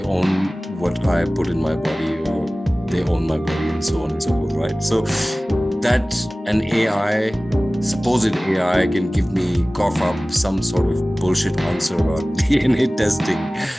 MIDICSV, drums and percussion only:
0, 0, Header, 1, 2, 480
1, 0, Start_track
1, 0, Key_signature, -3, "major"
1, 0, Tempo, 810811
1, 615, Time_signature, 4, 2, 24, 8
1, 8081, End_track
2, 0, Start_track
2, 0, Title_t, "Drums"
2, 23, Note_on_c, 9, 42, 36
2, 82, Note_off_c, 9, 42, 0
2, 136, Note_on_c, 9, 38, 109
2, 136, Note_on_c, 9, 42, 60
2, 195, Note_off_c, 9, 38, 0
2, 195, Note_off_c, 9, 42, 0
2, 265, Note_on_c, 9, 42, 35
2, 324, Note_off_c, 9, 42, 0
2, 375, Note_on_c, 9, 42, 86
2, 434, Note_off_c, 9, 42, 0
2, 505, Note_on_c, 9, 42, 37
2, 565, Note_off_c, 9, 42, 0
2, 616, Note_on_c, 9, 36, 107
2, 616, Note_on_c, 9, 42, 62
2, 675, Note_off_c, 9, 36, 0
2, 676, Note_off_c, 9, 42, 0
2, 744, Note_on_c, 9, 42, 40
2, 803, Note_off_c, 9, 42, 0
2, 855, Note_on_c, 9, 42, 85
2, 914, Note_off_c, 9, 42, 0
2, 985, Note_on_c, 9, 42, 36
2, 1044, Note_off_c, 9, 42, 0
2, 1096, Note_on_c, 9, 38, 102
2, 1096, Note_on_c, 9, 42, 59
2, 1155, Note_off_c, 9, 38, 0
2, 1155, Note_off_c, 9, 42, 0
2, 1224, Note_on_c, 9, 42, 36
2, 1283, Note_off_c, 9, 42, 0
2, 1336, Note_on_c, 9, 42, 83
2, 1395, Note_off_c, 9, 42, 0
2, 1465, Note_on_c, 9, 42, 37
2, 1524, Note_off_c, 9, 42, 0
2, 1576, Note_on_c, 9, 36, 118
2, 1577, Note_on_c, 9, 42, 59
2, 1635, Note_off_c, 9, 36, 0
2, 1636, Note_off_c, 9, 42, 0
2, 1706, Note_on_c, 9, 38, 35
2, 1706, Note_on_c, 9, 42, 34
2, 1765, Note_off_c, 9, 38, 0
2, 1765, Note_off_c, 9, 42, 0
2, 1816, Note_on_c, 9, 36, 98
2, 1816, Note_on_c, 9, 42, 81
2, 1875, Note_off_c, 9, 36, 0
2, 1875, Note_off_c, 9, 42, 0
2, 1945, Note_on_c, 9, 42, 38
2, 2005, Note_off_c, 9, 42, 0
2, 2057, Note_on_c, 9, 38, 109
2, 2057, Note_on_c, 9, 42, 61
2, 2116, Note_off_c, 9, 38, 0
2, 2116, Note_off_c, 9, 42, 0
2, 2186, Note_on_c, 9, 42, 35
2, 2245, Note_off_c, 9, 42, 0
2, 2296, Note_on_c, 9, 36, 58
2, 2297, Note_on_c, 9, 42, 87
2, 2355, Note_off_c, 9, 36, 0
2, 2357, Note_off_c, 9, 42, 0
2, 2425, Note_on_c, 9, 42, 38
2, 2484, Note_off_c, 9, 42, 0
2, 2536, Note_on_c, 9, 36, 112
2, 2537, Note_on_c, 9, 42, 65
2, 2595, Note_off_c, 9, 36, 0
2, 2596, Note_off_c, 9, 42, 0
2, 2665, Note_on_c, 9, 42, 41
2, 2724, Note_off_c, 9, 42, 0
2, 2777, Note_on_c, 9, 42, 84
2, 2836, Note_off_c, 9, 42, 0
2, 2905, Note_on_c, 9, 42, 37
2, 2964, Note_off_c, 9, 42, 0
2, 3016, Note_on_c, 9, 38, 107
2, 3016, Note_on_c, 9, 42, 58
2, 3075, Note_off_c, 9, 38, 0
2, 3075, Note_off_c, 9, 42, 0
2, 3144, Note_on_c, 9, 42, 36
2, 3203, Note_off_c, 9, 42, 0
2, 3255, Note_on_c, 9, 36, 57
2, 3255, Note_on_c, 9, 42, 86
2, 3314, Note_off_c, 9, 36, 0
2, 3314, Note_off_c, 9, 42, 0
2, 3383, Note_on_c, 9, 42, 36
2, 3443, Note_off_c, 9, 42, 0
2, 3494, Note_on_c, 9, 42, 58
2, 3495, Note_on_c, 9, 36, 112
2, 3553, Note_off_c, 9, 42, 0
2, 3554, Note_off_c, 9, 36, 0
2, 3623, Note_on_c, 9, 42, 38
2, 3682, Note_off_c, 9, 42, 0
2, 3733, Note_on_c, 9, 42, 86
2, 3793, Note_off_c, 9, 42, 0
2, 3863, Note_on_c, 9, 42, 38
2, 3922, Note_off_c, 9, 42, 0
2, 3974, Note_on_c, 9, 38, 105
2, 3974, Note_on_c, 9, 42, 64
2, 4034, Note_off_c, 9, 38, 0
2, 4034, Note_off_c, 9, 42, 0
2, 4103, Note_on_c, 9, 42, 37
2, 4162, Note_off_c, 9, 42, 0
2, 4214, Note_on_c, 9, 42, 94
2, 4273, Note_off_c, 9, 42, 0
2, 4343, Note_on_c, 9, 42, 37
2, 4402, Note_off_c, 9, 42, 0
2, 4453, Note_on_c, 9, 42, 66
2, 4454, Note_on_c, 9, 36, 112
2, 4512, Note_off_c, 9, 42, 0
2, 4514, Note_off_c, 9, 36, 0
2, 4582, Note_on_c, 9, 42, 40
2, 4641, Note_off_c, 9, 42, 0
2, 4693, Note_on_c, 9, 42, 92
2, 4752, Note_off_c, 9, 42, 0
2, 4822, Note_on_c, 9, 42, 38
2, 4881, Note_off_c, 9, 42, 0
2, 4933, Note_on_c, 9, 38, 112
2, 4933, Note_on_c, 9, 42, 61
2, 4992, Note_off_c, 9, 38, 0
2, 4992, Note_off_c, 9, 42, 0
2, 5061, Note_on_c, 9, 42, 38
2, 5121, Note_off_c, 9, 42, 0
2, 5173, Note_on_c, 9, 42, 93
2, 5232, Note_off_c, 9, 42, 0
2, 5303, Note_on_c, 9, 42, 41
2, 5362, Note_off_c, 9, 42, 0
2, 5414, Note_on_c, 9, 36, 113
2, 5414, Note_on_c, 9, 42, 63
2, 5474, Note_off_c, 9, 36, 0
2, 5474, Note_off_c, 9, 42, 0
2, 5542, Note_on_c, 9, 38, 34
2, 5542, Note_on_c, 9, 42, 40
2, 5602, Note_off_c, 9, 38, 0
2, 5602, Note_off_c, 9, 42, 0
2, 5653, Note_on_c, 9, 42, 86
2, 5654, Note_on_c, 9, 36, 94
2, 5712, Note_off_c, 9, 42, 0
2, 5714, Note_off_c, 9, 36, 0
2, 5783, Note_on_c, 9, 42, 38
2, 5842, Note_off_c, 9, 42, 0
2, 5894, Note_on_c, 9, 38, 111
2, 5894, Note_on_c, 9, 42, 64
2, 5954, Note_off_c, 9, 38, 0
2, 5954, Note_off_c, 9, 42, 0
2, 6022, Note_on_c, 9, 42, 38
2, 6081, Note_off_c, 9, 42, 0
2, 6132, Note_on_c, 9, 42, 100
2, 6135, Note_on_c, 9, 36, 62
2, 6192, Note_off_c, 9, 42, 0
2, 6194, Note_off_c, 9, 36, 0
2, 6262, Note_on_c, 9, 42, 40
2, 6321, Note_off_c, 9, 42, 0
2, 6374, Note_on_c, 9, 42, 84
2, 6375, Note_on_c, 9, 36, 118
2, 6433, Note_off_c, 9, 42, 0
2, 6434, Note_off_c, 9, 36, 0
2, 6614, Note_on_c, 9, 42, 80
2, 6673, Note_off_c, 9, 42, 0
2, 6743, Note_on_c, 9, 42, 57
2, 6802, Note_off_c, 9, 42, 0
2, 6856, Note_on_c, 9, 38, 112
2, 6856, Note_on_c, 9, 42, 80
2, 6915, Note_off_c, 9, 38, 0
2, 6915, Note_off_c, 9, 42, 0
2, 6984, Note_on_c, 9, 42, 36
2, 7043, Note_off_c, 9, 42, 0
2, 7095, Note_on_c, 9, 36, 102
2, 7096, Note_on_c, 9, 42, 81
2, 7154, Note_off_c, 9, 36, 0
2, 7155, Note_off_c, 9, 42, 0
2, 7223, Note_on_c, 9, 42, 53
2, 7283, Note_off_c, 9, 42, 0
2, 7335, Note_on_c, 9, 36, 113
2, 7335, Note_on_c, 9, 42, 80
2, 7394, Note_off_c, 9, 36, 0
2, 7394, Note_off_c, 9, 42, 0
2, 7464, Note_on_c, 9, 42, 37
2, 7523, Note_off_c, 9, 42, 0
2, 7575, Note_on_c, 9, 42, 78
2, 7634, Note_off_c, 9, 42, 0
2, 7703, Note_on_c, 9, 42, 53
2, 7763, Note_off_c, 9, 42, 0
2, 7815, Note_on_c, 9, 38, 115
2, 7815, Note_on_c, 9, 42, 79
2, 7874, Note_off_c, 9, 38, 0
2, 7874, Note_off_c, 9, 42, 0
2, 8054, Note_on_c, 9, 42, 82
2, 8081, Note_off_c, 9, 42, 0
2, 8081, End_track
0, 0, End_of_file